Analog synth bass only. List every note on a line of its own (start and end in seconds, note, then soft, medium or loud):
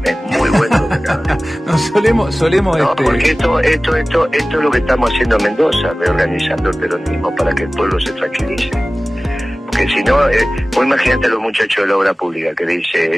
0.39 0.55 G#1 medium
0.73 1.54 D#2 loud
1.73 1.88 D#2 medium
2.06 2.63 C#2 loud
3.06 3.34 G#1 medium
3.39 4.21 A#1 loud
4.39 4.55 A#1 medium
4.73 5.29 F1 loud
5.73 5.89 G#1 medium
6.06 6.87 D#2 loud
7.06 7.22 D#2 loud
7.40 7.96 C#2 loud
8.39 8.68 G#1 medium
8.73 9.54 A#1 loud
9.73 9.89 A#1 medium
10.06 10.63 F1 loud
11.06 11.22 G#1 medium